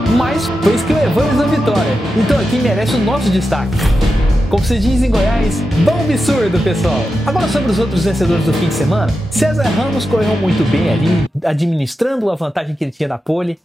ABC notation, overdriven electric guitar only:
X:1
M:4/4
L:1/8
Q:1/4=106
K:Dm
V:1 name="Overdriven electric guitar" clef=bass
[F,,C,F,A,CF]3 [D,,A,,D,A,F]3 [D,,A,,D,A,F]2 | [D,,A,,D,] [D,,A,,] [C,G,C]3 [D,,A,,D,]2 [D,,A,,] | z [D,,A,,] [G,,D,G,]2 [D,,A,,D,]2 [D,,A,,] [A,,E,A,] | [D,,A,,D,] [D,,A,,] [C,G,C]3 [D,,A,,D,]2 [D,,A,,] |
z [D,,A,,] [G,,D,G,]2 [G,,D,G,] [D,,A,,D,] [A,,E,A,]2 |]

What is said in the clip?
mas foi isso que levou eles à vitória. Então aqui merece o nosso destaque. Como se diz em Goiás, bom absurdo, pessoal! Agora sobre os outros vencedores do fim de semana. César Ramos correu muito bem ali, administrando a vantagem que ele tinha da pole.